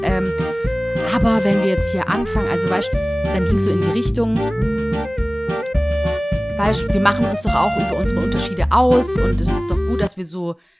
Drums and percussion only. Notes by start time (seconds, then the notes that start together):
0.09 kick
0.25 snare
0.39 snare
0.64 kick
0.95 snare
1.21 kick
1.36 snare
1.51 snare
1.78 kick
2.08 snare
2.35 kick
2.51 snare
2.66 snare
2.93 kick
3.09 snare
3.24 snare
3.50 kick
3.65 snare
3.81 snare
4.06 kick
4.21 snare
4.35 snare
4.62 kick
4.76 snare
4.92 snare
5.18 kick
5.33 snare
5.48 snare
5.75 kick
5.90 snare
6.05 snare
6.31 kick, snare
6.63 snare
6.76 snare
6.90 kick
7.05 snare
7.21 snare
7.47 kick
7.63 snare
7.79 snare
8.04 kick
8.19 snare
8.35 snare
8.60 kick
8.90 snare
9.16 kick
9.30 snare
9.47 snare
9.72 kick
9.87 snare
10.02 snare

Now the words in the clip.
Ähm, aber wenn wir jetzt hier anfangen, also weißt dann ging es so in die Richtung, weißt wir machen uns doch auch über unsere Unterschiede aus und es ist doch gut, dass wir so